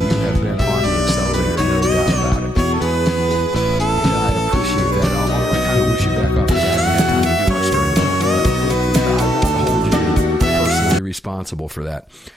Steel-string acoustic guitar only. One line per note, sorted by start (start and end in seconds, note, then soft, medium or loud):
0.00 0.10 C#4 soft
0.00 0.10 E4 medium
0.10 0.59 E3 medium
0.10 0.59 B3 medium
0.10 0.60 C#4 medium
0.10 0.60 E4 medium
0.59 0.84 B2 medium
0.59 0.84 G3 medium
0.59 0.84 A3 medium
0.59 0.83 D4 medium
0.59 0.82 G4 medium
0.83 1.06 A3 soft
0.83 1.07 D4 soft
0.83 1.08 G4 medium
1.07 1.33 G3 medium
1.07 1.33 A3 medium
1.07 1.33 D4 medium
1.07 1.31 G4 medium
1.32 1.57 A3 soft
1.32 1.59 D4 soft
1.32 1.58 G4 medium
1.58 1.83 B2 medium
1.58 1.83 F#3 medium
1.58 1.82 B3 medium
1.58 1.81 D#4 medium
1.58 1.80 F#4 medium
1.81 2.05 B3 soft
1.81 2.07 D#4 soft
1.81 2.07 F#4 medium
2.06 2.55 F#3 medium
2.06 2.56 B3 medium
2.06 2.56 D#4 medium
2.06 2.57 F#4 medium
2.55 2.80 E2 medium
2.55 2.81 B2 medium
2.55 2.81 E3 medium
2.55 2.81 G#3 medium
2.55 2.81 B3 medium
2.55 2.80 G#4 medium
2.81 3.04 E3 soft
2.81 3.05 G#3 soft
2.81 3.06 B3 soft
2.81 3.06 G#4 medium
3.05 3.29 E3 medium
3.05 3.29 G#3 medium
3.05 3.29 B3 medium
3.05 3.27 G#4 medium
3.28 3.53 E3 soft
3.28 3.53 G#3 soft
3.28 3.53 B3 soft
3.28 3.54 G#4 medium
3.53 3.79 A2 medium
3.53 3.79 E3 medium
3.53 3.79 B3 medium
3.53 3.78 C#4 medium
3.53 3.77 E4 medium
3.78 4.02 B3 soft
3.78 4.03 C#4 soft
3.78 4.03 E4 medium
4.03 4.53 E3 medium
4.03 4.53 B3 medium
4.03 4.53 C#4 medium
4.03 4.54 E4 medium
4.53 4.78 B2 medium
4.53 4.78 G3 medium
4.53 4.77 A3 medium
4.53 4.77 D4 medium
4.53 4.75 G4 medium
4.76 5.01 A3 soft
4.76 5.02 D4 soft
4.76 5.02 G4 medium
5.03 5.27 G3 medium
5.03 5.27 A3 medium
5.03 5.27 D4 medium
5.03 5.25 G4 medium
5.27 5.53 A3 soft
5.27 5.52 D4 soft
5.27 5.51 G4 soft
5.52 5.76 B2 medium
5.52 5.77 F#3 medium
5.52 5.77 B3 medium
5.52 5.77 D#4 medium
5.52 5.75 F#4 medium
5.76 6.01 B3 soft
5.76 6.01 D#4 soft
5.76 6.00 F#4 soft
6.01 6.47 F#3 medium
6.01 6.49 B3 medium
6.01 6.50 D#4 medium
6.01 6.49 F#4 medium
6.48 6.73 E2 medium
6.48 6.73 B2 medium
6.48 6.74 F#3 medium
6.48 6.74 G#3 medium
6.48 6.73 B3 medium
6.48 6.73 F#4 medium
6.74 6.98 F#3 soft
6.74 6.99 G#3 soft
6.74 6.98 B3 medium
6.74 6.98 F#4 medium
6.98 7.23 E2 medium
6.98 7.23 B2 medium
6.98 7.23 F#3 medium
6.98 7.24 G#3 medium
6.98 7.23 B3 loud
6.98 7.22 F#4 medium
7.24 7.47 F#3 soft
7.24 7.48 G#3 soft
7.24 7.48 B3 medium
7.24 7.48 F#4 medium
7.48 7.96 F#3 medium
7.48 7.95 A#3 medium
7.48 7.95 C#4 medium
7.48 7.96 F#4 medium
7.95 8.20 F#2 medium
7.95 8.20 C#3 medium
7.95 8.21 F#3 medium
7.95 8.21 A#3 medium
7.95 8.21 C#4 medium
7.95 8.20 F#4 medium
8.21 8.44 F#3 soft
8.21 8.45 A#3 medium
8.21 8.46 C#4 medium
8.21 8.45 F#4 medium
8.44 8.69 B2 medium
8.44 8.70 F#3 medium
8.44 8.70 B3 medium
8.44 8.69 D#4 medium
8.44 8.68 F#4 medium
8.69 8.94 B3 soft
8.69 8.94 D#4 medium
8.69 8.94 F#4 medium
8.94 9.19 B2 medium
8.94 9.19 F#3 medium
8.94 9.19 B3 medium
8.94 9.18 D#4 medium
8.94 9.17 F#4 medium
9.18 9.43 B3 soft
9.18 9.43 D#4 medium
9.18 9.43 F#4 medium
9.43 9.90 D3 medium
9.43 9.90 A3 medium
9.43 9.91 D4 medium
9.43 9.92 F#4 medium
9.91 10.16 D3 medium
9.91 10.16 A3 medium
9.91 10.15 D4 medium
9.91 10.15 F#4 loud
10.16 10.41 A3 medium
10.16 10.41 D4 medium
10.16 10.40 F#4 medium
10.40 10.65 E2 medium
10.40 10.65 B2 medium
10.40 10.65 F#3 medium
10.40 10.66 G#3 medium
10.40 10.65 B3 medium
10.40 10.64 F#4 medium
10.65 10.91 F#3 medium
10.65 10.91 G#3 soft
10.65 10.90 B3 medium
10.65 10.90 F#4 medium
10.91 10.99 E2 medium
10.91 10.99 B2 medium
10.91 10.99 F#3 medium
10.91 10.99 G#3 medium
10.91 10.99 B3 medium
10.91 10.99 F#4 loud